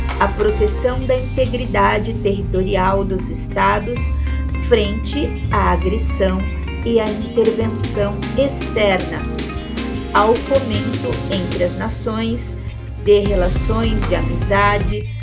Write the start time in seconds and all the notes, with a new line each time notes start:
Already playing: C2 F4 G4 A#4 C5 A#5
0.01 F4, closed hi-hat
0.05 closed hi-hat
0.10 F5, clap, closed hi-hat
0.20 G3 F4 G4
0.29 G4, kick, closed hi-hat
0.40 clap
0.48 G3 G4 F5, closed hi-hat
0.59 A#4
0.68 G5, open hi-hat
0.79 A#4
0.86 F1 D#3 G#3 A#3 C4 D#4 G4, downlifter
1.16 G#3 A#3 C4 D#4 G4
1.44 G#3 A#3 C4 D#4 G4
1.63 G#3 A#3 C4 D#4 G4, finger snap
1.94 G#3 A#3 C4 D#4 G4
2.13 G#3 A#3 C4 D#4 G#4
2.41 F1 G#3 A#3 C4 D#4 G4, closed hi-hat
2.61 closed hi-hat
2.71 G#3 A#3 C4 D#4 G4
2.81 closed hi-hat
2.99 G#3 A#3 C4 D#4 G4, closed hi-hat
3.05 closed hi-hat
3.11 closed hi-hat
3.15 G#3 A#3, closed hi-hat
3.19 C4 D#4 G4, finger snap, closed hi-hat
3.39 closed hi-hat
3.48 G#3 A#3 C4 D#4 G4
3.58 closed hi-hat
3.68 G#3 A#3 C4 D#4 G#4
3.77 closed hi-hat
3.96 C#2 G#3 C4 C#4 D#4 F4 C5, closed hi-hat
4.16 closed hi-hat
4.26 G#3 C4 C#4 D#4 F4 C5
4.35 closed hi-hat
4.54 G#3 C4 C#4 D#4 F4 C5, closed hi-hat
4.60 closed hi-hat
4.66 closed hi-hat
4.70 G#3 C4, closed hi-hat
4.74 C#4 D#4 F4, finger snap, closed hi-hat
4.85 C5
4.93 closed hi-hat
5.03 G#3 C4 C#4 D#4 F4
5.13 G#4, closed hi-hat
5.23 G#3 C4 C#4 D#4 G#4
5.32 closed hi-hat
5.50 C#2 G#3 C4 C#4 D#4 F4 C#5, closed hi-hat
5.71 closed hi-hat
5.81 G#3 C4 C#4 D#4 F4 C#5
5.90 closed hi-hat
6.08 G#3 C4 C#4 D#4 F4 C#5, closed hi-hat
6.15 closed hi-hat
6.20 closed hi-hat
6.25 G#3 C4, closed hi-hat
6.29 C#4 D#4 F4, finger snap, closed hi-hat, swell
6.40 C5
6.48 closed hi-hat
6.67 G#3 C4 C#4 D#4 F4 A#4, closed hi-hat
6.86 G#3 A#3 C4 D#4 G4, closed hi-hat
7.05 D#3 G#3 A#3 C4 D#4 F4 G4 G#4 C5 D#5 G5, snare, closed hi-hat, riser
7.26 closed hi-hat
7.36 G#3 A#3 C4 D#4 G4 C5
7.45 snare, closed hi-hat
7.63 G#3 A#3 C4 D#4 F4 G4 G#4 C5 F5, closed hi-hat
7.70 closed hi-hat
7.75 closed hi-hat
7.79 G#3 A#3, closed hi-hat
7.84 C4 D#4 G4, snare, closed hi-hat
7.94 C4 C5
8.03 closed hi-hat
8.13 G#3 A#3 C4 D#4 G4
8.22 G#3 G#4, snare, closed hi-hat
8.32 G#3 A#3 C4 D#4 G#4
8.42 open hi-hat
8.60 G#3 A#3 C4 D#4 F4 G4 G#4 D#5, snare, closed hi-hat
8.80 closed hi-hat
8.90 G#3 A#3 C4 D#4 G4 D#5
9.00 snare, closed hi-hat
9.18 G#3 A#3 C4 D#4 F4 G4 G#4 D#5 F5, closed hi-hat
9.24 closed hi-hat
9.30 closed hi-hat
9.34 G#3 A#3, closed hi-hat
9.39 C4 D#4 G4, snare, closed hi-hat
9.49 D#4 D#5
9.58 closed hi-hat
9.68 G#3 A#3 C4 D#4 G4
9.77 C4 C5, snare, closed hi-hat
9.87 G#3 A#3 C4 D#4 G#4
9.97 open hi-hat
10.15 C#3 G#3 C4 C#4 D#4 F4 G#4 C5 D#5, snare, closed hi-hat
10.35 snare, closed hi-hat
10.45 G#3 C4 C#4 D#4 F4 C5
10.55 snare, closed hi-hat
10.73 G#3 C4 C#4 D#4 F4 G#4 C5 F5, snare, closed hi-hat
10.79 closed hi-hat
10.85 closed hi-hat
10.89 G#3 C4, closed hi-hat
10.93 C#4 D#4 F4, snare, closed hi-hat
11.04 C4 C5
11.13 snare, closed hi-hat
11.22 G#3 C4 C#4 D#4 F4
11.32 G#3 G#4, snare, closed hi-hat
11.42 G#3 C4 C#4 D#4 G#4
11.52 snare, open hi-hat
11.70 G#3 C4 C#4 D#4 F4
12.00 G#3 C4 C#4 D#4 F4
12.28 G#3 C4 C#4 D#4 F4
12.47 G#3 C4 C#4 D#4 F4
12.77 G#3 C4 C#4 D#4 F4
12.97 G#3 C4 C#4 D#4 G#4
13.26 F1 D#3 G#3 A#3 C4 D#4 F4 G4 G#4 C5 D#5 G5, kick, closed hi-hat, crash, downlifter
13.45 G4, closed hi-hat
13.56 C4 D#4 C5, kick
13.64 closed hi-hat
13.75 G#4
13.84 F1 A#3 C4 F4 G4 G#4 C5 F5, kick, closed hi-hat
13.89 closed hi-hat
13.95 D#4, closed hi-hat
13.99 closed hi-hat
14.03 A#4, clap, closed hi-hat
14.14 C4 D#4 C5
14.22 D#4, closed hi-hat
14.42 G#3 G4 G#4, kick, closed hi-hat
14.52 D#4
14.61 G4, open hi-hat
14.72 G#4
14.80 F1 A#3 D#4 F4 G4 G#4 D#5, kick, closed hi-hat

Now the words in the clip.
a proteção da integridade territorial dos Estados frente à agressão e à intervenção externa, ao fomento entre as nações de relações de amizade,